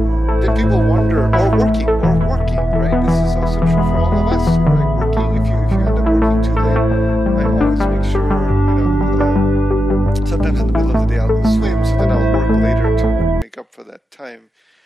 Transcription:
0.00 2.00 A1 medium
0.00 2.03 A2 loud
0.00 0.11 A3 loud
0.00 2.03 A3 medium
0.00 0.36 D4 medium
0.00 3.15 E4 medium
0.00 0.36 G4 medium
0.00 2.03 C5 medium
0.28 0.46 A4 medium
0.28 8.73 E5 medium
0.48 0.57 A3 loud
0.63 0.81 A2 medium
0.98 1.05 A3 medium
1.18 1.27 A3 medium
1.33 1.45 E4 loud
1.52 1.66 A3 loud
1.87 2.01 A4 medium
2.03 4.79 E1 medium
2.03 4.82 E3 medium
2.03 2.14 E3 loud
2.12 4.82 B3 medium
2.22 2.36 E2 medium
2.57 2.63 E3 medium
2.73 2.84 E3 medium
2.88 3.01 B3 loud
2.88 4.82 G#4 medium
3.07 3.25 E3 loud
3.30 5.94 B5 medium
3.42 3.60 E4 medium
3.62 3.71 E3 loud
3.77 3.89 G#3 medium
3.97 4.06 E2 medium
4.12 4.19 G#3 medium
4.32 4.41 E4 medium
4.47 4.59 E3 loud
4.67 4.72 D3 loud
4.82 7.58 A1 medium
4.82 7.61 A2 medium
4.94 7.61 A3 medium
5.01 5.15 A4 medium
5.17 5.28 A3 loud
5.36 5.50 A2 medium
5.44 8.73 E4 medium
5.71 5.85 G3 medium
5.86 5.98 A3 medium
6.06 6.15 E4 medium
6.06 7.61 C5 medium
6.21 6.39 A3 loud
6.56 6.74 A4 medium
6.76 6.85 A3 loud
6.91 7.09 A2 medium
7.26 7.44 G3 medium
7.46 7.55 A3 medium
7.61 10.37 G1 medium
7.61 7.73 D4 loud
7.61 11.52 D4 loud
7.75 11.52 G4 medium
7.80 7.94 G3 loud
8.15 8.29 G4 medium
8.31 8.42 G3 loud
8.50 8.64 G2 medium
8.85 8.99 F#3 medium
8.85 10.40 B4 medium
9.01 9.12 G3 medium
9.20 9.29 D4 loud
9.35 9.53 G3 loud
9.70 9.88 G4 medium
9.90 9.99 G3 loud
10.05 10.23 G2 medium
10.40 13.16 A1 medium
10.40 13.19 A2 medium
10.40 10.58 G3 medium
10.59 10.69 A3 medium
10.59 13.19 A3 medium
10.59 13.42 E4 loud
10.66 13.42 E5 medium
10.75 10.87 E4 loud
10.94 11.08 A3 loud
11.29 11.43 A4 medium
11.45 11.56 A3 loud
11.64 11.78 A2 medium
11.64 13.19 C5 medium
11.99 12.13 G3 medium
12.14 12.26 A3 medium
12.34 12.43 E4 loud
12.49 12.67 A3 loud
12.84 13.02 A4 medium
13.04 13.13 A3 loud
13.19 13.42 E1 medium
13.19 13.37 E2 medium
13.19 13.42 E3 medium

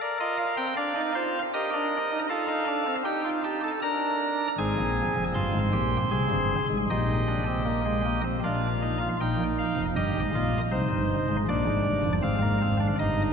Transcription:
0.01 0.67 A#4 medium
0.01 0.18 D5 medium
0.20 0.44 F4 medium
0.20 0.37 D#5 medium
0.38 0.55 F5 medium
0.57 0.74 C4 medium
0.57 0.74 G5 medium
0.76 0.93 D4 medium
0.76 1.01 D5 medium
0.76 1.42 F5 medium
0.95 1.12 D#4 medium
1.15 1.39 F4 medium
1.15 1.39 C5 medium
1.54 1.70 G4 medium
1.54 2.19 A#4 medium
1.54 2.19 D#5 medium
1.74 1.97 D4 medium
2.11 2.27 D#4 medium
2.29 2.46 F4 medium
2.29 2.95 A4 medium
2.29 2.95 F5 medium
2.48 2.65 D#4 medium
2.67 2.84 D4 medium
2.86 3.03 C4 medium
3.05 3.71 D#4 medium
3.05 3.22 G4 medium
3.05 3.29 G5 medium
3.25 3.41 F4 medium
3.44 3.60 G4 medium
3.44 3.68 A5 medium
3.64 3.80 A4 medium
3.82 4.48 D4 medium
3.82 4.48 A#4 medium
3.82 4.48 A#5 medium
4.58 4.74 G#1 medium
4.58 4.74 G#2 medium
4.58 6.56 C4 medium
4.58 5.24 G#4 medium
4.58 5.24 G#5 medium
4.78 5.01 A#1 medium
4.78 5.01 A#2 medium
5.15 5.32 F1 medium
5.15 5.32 F2 medium
5.34 5.51 G1 medium
5.34 5.51 G2 medium
5.34 5.58 F4 medium
5.34 6.66 C6 medium
5.54 5.70 G#1 medium
5.54 5.70 G#2 medium
5.72 5.96 A#1 medium
5.72 5.96 A#2 medium
5.72 5.97 G4 medium
6.11 6.28 C2 medium
6.11 6.27 C3 medium
6.11 6.77 G#4 medium
6.31 6.54 G1 medium
6.31 6.54 G2 medium
6.70 6.86 G#1 medium
6.70 6.86 G#2 medium
6.90 8.21 A#1 medium
6.90 8.21 A#2 medium
6.90 7.13 D#4 medium
6.90 8.21 G4 medium
6.90 8.21 D#5 medium
7.28 7.43 D4 medium
7.46 7.62 C4 medium
7.65 7.81 A#3 medium
7.85 8.01 G#3 medium
8.05 8.21 A#3 medium
8.24 8.40 C4 medium
8.44 9.09 A#1 medium
8.44 9.09 A#2 medium
8.44 8.67 D4 medium
8.44 8.99 F4 medium
8.44 9.09 F5 medium
8.82 8.98 D#4 medium
9.01 9.17 F4 medium
9.20 9.36 A#1 medium
9.20 9.36 A#2 medium
9.20 9.85 D#4 medium
9.20 9.44 G5 medium
9.39 9.62 A#1 medium
9.39 9.62 A#2 medium
9.58 9.81 F5 medium
9.76 9.92 F1 medium
9.76 9.92 F2 medium
9.95 10.12 G1 medium
9.95 10.11 G2 medium
9.95 10.19 G4 medium
9.95 10.61 D#5 medium
10.15 10.31 G#1 medium
10.15 10.31 G#2 medium
10.35 10.58 A#1 medium
10.35 10.58 A#2 medium
10.35 10.58 F4 medium
10.71 10.87 C2 medium
10.71 10.88 C3 medium
10.71 11.36 D#4 medium
10.71 11.36 C5 medium
10.90 11.14 G1 medium
10.90 11.14 G2 medium
11.29 11.44 G#1 medium
11.29 11.44 G#2 medium
11.48 11.64 A#1 medium
11.48 11.64 A#2 medium
11.48 12.13 D4 medium
11.48 12.13 D5 medium
11.67 11.82 G#1 medium
11.67 11.82 G#2 medium
11.86 12.01 G1 medium
11.86 12.01 G2 medium
12.05 12.20 F1 medium
12.05 12.20 F2 medium
12.22 12.87 G#1 medium
12.22 12.87 G#2 medium
12.22 12.38 C4 medium
12.22 12.87 F5 medium
12.42 12.58 A#3 medium
12.62 12.77 C4 medium
12.80 12.95 D4 medium
12.99 13.32 G1 medium
12.99 13.32 G2 medium
12.99 13.32 D#4 medium
12.99 13.22 D#5 medium

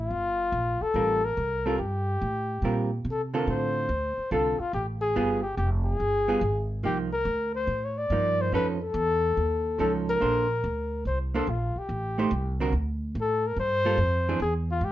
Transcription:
0.00 0.84 F4 loud
0.11 0.52 G1 medium
0.52 0.79 A#1 medium
0.81 1.26 A4 loud
0.81 muted upright bass stroke soft
0.94 1.36 A1 medium
0.94 1.21 G3 soft
0.94 1.21 C4 soft
0.94 1.21 F4 medium
0.94 1.21 A#4 medium
1.24 1.67 A#4 loud
1.37 1.77 C2 medium
1.66 1.78 G3 medium
1.66 1.78 C4 medium
1.66 1.79 F4 medium
1.66 1.78 A4 medium
1.66 1.79 A#4 medium
1.78 2.19 G2 medium
1.78 3.01 G4 medium
2.22 2.61 A2 medium
2.62 3.04 A#2 medium
2.62 2.89 G3 medium
2.62 2.90 C4 medium
2.62 2.90 F4 medium
2.62 2.90 A#4 medium
3.05 3.46 C3 medium
3.10 3.22 A4 medium
3.34 3.87 D3 medium
3.34 3.87 C4 medium
3.34 3.87 F4 medium
3.34 3.87 A4 medium
3.34 3.48 A#4 medium
3.47 3.88 A2 medium
3.47 4.29 C5 medium
3.89 4.15 D2 medium
4.18 muted upright bass stroke soft
4.31 4.58 C2 medium
4.31 4.57 D3 soft
4.31 4.57 C4 medium
4.31 4.57 F4 medium
4.31 4.57 A4 medium
4.31 4.61 A4 medium
4.59 4.74 F4 medium
4.59 muted upright bass stroke soft
4.73 5.14 A1 medium
4.73 4.87 G4 medium
5.01 5.41 G#4 medium
5.16 5.57 G1 medium
5.16 5.41 G3 medium
5.16 5.41 B3 medium
5.16 5.42 F4 medium
5.16 5.42 G#4 medium
5.42 5.56 G4 medium
5.57 5.98 F1 medium
5.57 5.70 G4 medium
5.85 6.66 G#4 loud
6.00 6.41 G1 medium
6.28 6.40 G3 medium
6.28 6.41 B3 medium
6.28 6.41 F4 medium
6.28 6.41 G#4 medium
6.41 6.82 G#1 medium
6.83 7.24 C2 medium
6.83 7.09 F3 medium
6.83 7.09 A#3 medium
6.83 7.10 D#4 medium
6.83 6.98 G4 medium
7.13 7.52 A#4 loud
7.25 7.66 D2 medium
7.55 7.86 C5 medium
7.67 8.09 A2 medium
7.85 7.99 C#5 medium
7.98 8.43 D5 loud
8.10 8.51 G2 medium
8.10 8.51 F3 medium
8.10 8.53 A#3 medium
8.10 8.52 D#4 medium
8.41 8.54 C5 loud
8.52 8.93 F2 medium
8.52 8.78 F3 medium
8.52 8.78 C#4 medium
8.52 8.78 D#4 medium
8.52 8.79 A4 medium
8.52 8.67 B4 medium
8.83 9.76 A4 loud
8.94 9.35 E2 medium
9.37 9.78 D#2 medium
9.79 10.20 C#2 medium
9.79 10.20 F3 medium
9.79 10.21 C#4 medium
9.79 10.21 D#4 medium
9.79 10.20 A4 medium
9.79 9.93 A4 medium
10.09 11.02 A#4 loud
10.20 10.62 A#1 medium
10.20 10.46 A#3 medium
10.20 10.46 D4 medium
10.20 10.46 A4 medium
10.20 10.47 C5 medium
10.64 11.04 D2 medium
11.05 11.46 C2 medium
11.05 11.19 C5 medium
11.34 11.46 A#3 medium
11.34 11.47 D4 medium
11.34 11.47 A4 medium
11.34 11.51 A4 medium
11.34 11.47 C5 medium
11.47 11.73 A#1 medium
11.47 11.80 F4 medium
11.76 12.61 G4 medium
11.76 muted upright bass stroke soft
11.89 12.30 A1 medium
12.18 12.30 A3 medium
12.18 12.30 D#4 medium
12.18 12.31 G4 medium
12.18 12.31 C5 medium
12.31 12.72 C2 medium
12.60 12.72 D3 medium
12.60 12.72 C4 medium
12.60 12.73 F#4 medium
12.60 12.73 A#4 medium
12.72 13.13 D2 medium
13.15 13.56 A2 medium
13.21 13.48 A4 medium
13.47 13.59 A#4 medium
13.56 13.97 G2 medium
13.56 14.38 C5 loud
13.85 13.97 G3 medium
13.85 13.98 A#3 medium
13.85 13.98 F4 medium
13.85 13.98 A4 medium
13.98 14.39 F2 medium
14.29 14.40 E3 medium
14.29 14.40 C4 medium
14.29 14.40 D4 medium
14.29 14.40 G#4 medium
14.40 14.80 E2 medium
14.40 14.54 G#4 medium
14.71 14.86 F4 medium
14.81 14.92 G#2 medium
14.81 14.92 G4 medium

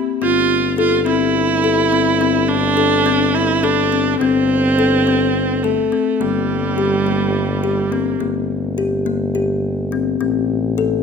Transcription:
0.21 4.17 G1 medium
0.21 0.54 C4 medium
0.21 0.75 F4 medium
0.78 1.05 F4 medium
0.78 0.95 A4 medium
1.06 1.39 C4 medium
1.06 2.50 E4 medium
1.64 1.80 A4 medium
1.92 2.09 C4 medium
2.21 2.54 C4 medium
2.49 3.36 D4 medium
2.77 2.94 A4 medium
3.06 3.39 C4 medium
3.34 3.64 E4 medium
3.63 4.19 D4 medium
3.63 3.80 A4 medium
3.92 4.09 C4 medium
4.20 5.90 G1 medium
4.20 5.64 C4 loud
4.20 4.54 C4 medium
4.79 4.95 A4 medium
5.07 5.40 C4 medium
5.63 6.22 A3 medium
5.63 5.80 A4 medium
5.92 6.09 C4 medium
6.20 8.17 G1 medium
6.20 7.93 G3 medium
6.20 6.54 A#3 medium
6.78 6.94 G4 medium
7.06 7.39 A#3 medium
7.64 7.80 G4 medium
7.91 8.20 A#3 medium
7.91 8.09 C4 medium
8.20 10.17 G1 medium
8.20 8.53 A#3 medium
8.78 8.94 G4 medium
9.06 9.23 A#3 medium
9.35 9.68 G4 medium
9.92 10.09 C4 medium
10.21 11.02 A1 medium
10.21 10.54 C4 medium
10.78 10.94 A4 medium

